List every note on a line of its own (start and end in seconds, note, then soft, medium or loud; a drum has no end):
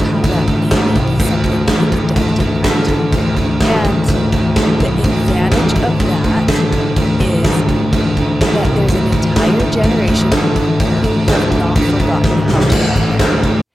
0.00 0.23 D2 medium
0.00 kick medium
0.00 crash medium
0.23 0.47 D2 loud
0.23 kick loud
0.23 crash medium
0.47 0.71 D2 medium
0.47 kick medium
0.47 crash medium
0.71 0.95 D2 medium
0.71 kick loud
0.71 snare loud
0.71 crash medium
0.96 1.19 C2 medium
0.96 kick medium
0.96 crash medium
1.20 1.66 D2 loud
1.20 kick loud
1.20 crash medium
1.44 kick medium
1.44 crash medium
1.68 1.91 D2 medium
1.68 kick loud
1.68 snare loud
1.68 crash medium
1.92 2.15 D2 medium
1.92 kick medium
1.92 crash medium
2.16 2.39 D2 loud
2.16 kick loud
2.16 crash medium
2.40 2.63 D2 loud
2.40 kick medium
2.40 crash medium
2.64 3.10 D3 medium
2.64 kick loud
2.64 snare loud
2.64 crash loud
2.88 kick loud
2.88 crash medium
3.12 3.35 D2 medium
3.12 kick loud
3.12 crash medium
3.37 3.60 D2 medium
3.37 kick medium
3.37 crash medium
3.60 3.83 D2 medium
3.60 kick loud
3.60 snare loud
3.60 crash medium
3.85 4.07 D2 medium
3.85 kick medium
3.85 crash medium
4.08 4.31 D2 loud
4.08 kick loud
4.08 crash medium
4.32 4.56 D2 loud
4.32 kick medium
4.32 crash medium
4.56 4.79 D2 medium
4.56 kick loud
4.56 snare loud
4.56 crash medium
4.80 5.03 C2 loud
4.80 kick medium
4.80 crash medium
5.04 5.50 D2 medium
5.04 kick loud
5.04 crash medium
5.28 kick medium
5.28 crash medium
5.52 5.75 D2 medium
5.52 kick loud
5.52 snare loud
5.52 crash medium
5.75 5.99 D2 medium
5.75 kick loud
5.75 crash medium
6.00 6.23 D2 loud
6.00 kick loud
6.00 crash medium
6.24 6.47 D2 loud
6.24 kick medium
6.24 crash medium
6.48 6.94 D3 loud
6.48 kick loud
6.48 snare loud
6.48 crash medium
6.73 kick loud
6.73 crash medium
6.96 7.20 D2 loud
6.96 kick loud
6.96 crash medium
7.20 7.43 D2 loud
7.20 kick medium
7.20 crash medium
7.44 7.67 D2 medium
7.44 kick loud
7.44 snare loud
7.44 crash medium
7.68 7.91 D2 loud
7.68 kick loud
7.68 crash medium
7.93 8.16 D2 medium
7.93 kick loud
7.93 crash medium
8.17 8.40 D2 loud
8.17 kick medium
8.17 crash medium
8.41 8.64 D2 medium
8.41 kick loud
8.41 snare loud
8.41 crash medium
8.65 8.88 C2 medium
8.65 kick loud
8.65 crash medium
8.88 9.34 D2 medium
8.88 kick loud
8.88 crash medium
9.12 kick loud
9.12 crash medium
9.36 9.60 D2 loud
9.36 kick loud
9.36 snare loud
9.36 crash medium
9.59 9.83 D2 medium
9.59 kick medium
9.59 crash medium
9.83 10.07 D2 loud
9.83 kick loud
9.83 crash medium
10.07 10.31 D2 loud
10.07 kick loud
10.07 crash medium
10.32 10.78 D3 loud
10.32 kick loud
10.32 snare loud
10.32 crash loud
10.56 kick medium
10.56 crash medium
10.80 11.03 D2 medium
10.80 kick loud
10.80 crash medium
11.04 11.27 D2 medium
11.04 kick medium
11.04 crash medium
11.28 11.51 D2 loud
11.28 kick loud
11.28 snare loud
11.28 crash medium
11.51 11.75 D2 medium
11.51 kick medium
11.51 crash medium
11.75 11.99 D2 loud
11.75 kick loud
11.75 crash medium
12.00 12.23 D2 loud
12.00 kick loud
12.00 crash medium
12.24 12.47 D2 loud
12.24 kick loud
12.24 snare medium
12.48 12.71 C2 medium
12.48 snare medium
12.60 snare loud
12.72 12.93 D2 loud
12.72 kick loud
12.72 crash loud
12.72 crash medium
12.96 13.16 A1 loud
12.96 kick medium
12.96 crash medium
13.19 13.40 D2 loud
13.19 kick loud
13.19 snare loud
13.19 crash medium
13.43 13.62 D2 loud
13.43 kick medium
13.43 crash medium